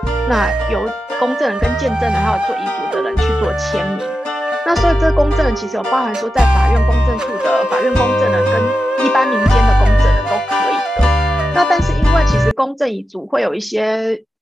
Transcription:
X:1
M:3/4
L:1/16
Q:"Swing" 1/4=116
K:Gm
V:1 name="Shakuhachi"
B2 e4 z2 d4 | e2 g8 G2 | A2 d4 c2 d4 | G8- G2 d2 |
[K:Cm] g3 e3 d/2 c/2 d c2 c2- | c8- c2 d2 | g3 e3 f2 g3 f- | f3 e d4 z2 d2 |]
V:2 name="Cavaquinho"
[DBdf]4 [DBdf]2 [Bdf]2 [DBdf]4 | [GBeg]4 [GBeg]2 [Beg]2 [GBeg]4 | [DAd^f]4 [DAdf]4 [DAdf]2 [Adf]2 | [GBdf]4 [GBdf]4 [GBdf]4 |
[K:Cm] [EGce]4 [EGce]4 [EGce]2 [Gce]2 | [EGce]4 [EGce]4 [EGce]4 | [DG=Bd]4 [DGBd]2 [GBd]2 [DGBd]2 [GBd]2 | [DG=Bd]4 [DGBd]2 [GBd]2 [DGBd]4 |]
V:3 name="Upright bass" clef=bass
B,,,8 z4 | E,,8 z4 | D,,8 z4 | G,,,8 z4 |
[K:Cm] C,,8 z4 | G,,8 z4 | G,,,8 z4 | D,,6 F,,,2 G,,,2 =B,,,2 |]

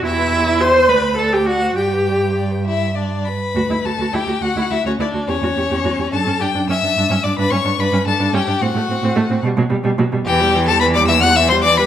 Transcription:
X:1
M:6/8
L:1/16
Q:3/8=72
K:G
V:1 name="Violin"
G B G B G B d c d c d c | d B d B d B e2 d2 b2- | [K:D] b2 a2 g2 f2 e c d2 | c6 a2 g2 e'2- |
e'2 d' b c'2 b2 a2 g2 | f6 z6 | [K:Em] g3 a b d' e' f' e' c' d' b |]
V:2 name="Violin"
e4 c'2 b2 a g f2 | g6 E2 D2 B2- | [K:D] B2 A2 G2 F2 E C D2 | C6 A2 G2 e2- |
e2 d B c2 B2 A2 G2 | F6 z6 | [K:Em] G3 A B d e f e c d B |]
V:3 name="Viola"
E4 c2 B2 A G F2 | G6 z6 | [K:D] F E F F E F F E F F E F | G F G G F G D C D D C D |
D C D D C D D C D D C D | =C A, C C A, C G, F, G, G, F, G, | [K:Em] E, G, E, G, E, G, E, G, E, G, E, G, |]
V:4 name="Cello" clef=bass
E,,6 D,,6 | G,,8- G,,3 z | [K:D] D,, D,, D,, D,, D,, D,, D,, D,, D,, D,, D,, D,, | E,, E,, E,, E,, E,, E,, F,, F,, F,, F,, F,, F,, |
G,, G,, G,, G,, G,, G,, G,, G,, G,, G,, G,, G,, | A,, A,, A,, A,, A,, A,, B,, B,, B,, B,, B,, B,, | [K:Em] E,,12 |]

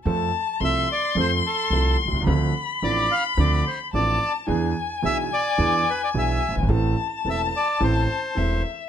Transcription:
X:1
M:4/4
L:1/16
Q:1/4=108
K:Am
V:1 name="Violin"
a4 c'12 | b12 a4 | ^g16 | a12 e4 |]
V:2 name="Bandoneon"
z4 e2 d2 c2 A4 z2 | z4 d2 f2 d2 c2 d3 z | z4 e2 d4 B d e3 z | z4 e2 d2 c6 z2 |]
V:3 name="Grand piano" clef=bass
[F,,F,A,CA]2 z2 [C,,C,F,A,CA]2 z2 [F,,F,A,CA]2 z2 [C,,C,F,A,CA]2 z/2 B,,,/2 C,,/2 ^C,,/2 | [D,,D,F,CDA]2 z2 [A,,,A,,F,CDA]2 z2 [D,,D,F,CDA]2 z2 [A,,,A,,F,CDA]2 z2 | [E,,E,B,D^G]2 z2 [B,,,B,,E,B,DG]2 z2 [E,,E,B,DG]2 z2 [B,,,B,,E,B,DG]2 z/2 ^F,,,/2 =G,,,/2 ^G,,,/2 | [A,,,A,,E,A,CA]2 z2 [E,,,E,,E,A,CA]2 z2 [A,,,A,,E,A,CA]2 z2 [E,,,E,,E,A,CA]2 z2 |]
V:4 name="Upright bass" clef=bass
F,,3/2 z2 z/2 C,,3/2 z2 z/2 F,,3/2 z2 z/2 C,,3/2 z B,,,/2 C,,/2 ^C,,/2 | D,,3/2 z2 z/2 A,,,3/2 z2 z/2 D,,3/2 z2 z/2 A,,,3/2 z2 z/2 | E,,3/2 z2 z/2 B,,,3/2 z2 z/2 E,,3/2 z2 z/2 B,,,3/2 z ^F,,,/2 G,,,/2 ^G,,,/2 | A,,,3/2 z2 z/2 E,,,3/2 z2 z/2 A,,,3/2 z2 z/2 E,,,3/2 z2 z/2 |]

